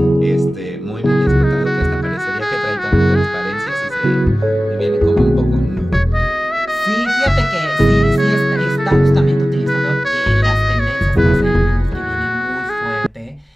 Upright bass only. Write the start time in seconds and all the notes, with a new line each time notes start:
Already playing: E2
1.27 C#2
1.81 D#2
2.93 F#2
4.27 G#2
5.01 F#2
5.17 B1
5.77 F2
5.92 E1
7.26 F#1
7.79 G#1
8.91 F#1
10.26 G#1
11.01 F#1
11.17 E1
11.39 F#1
11.55 F1
11.92 E2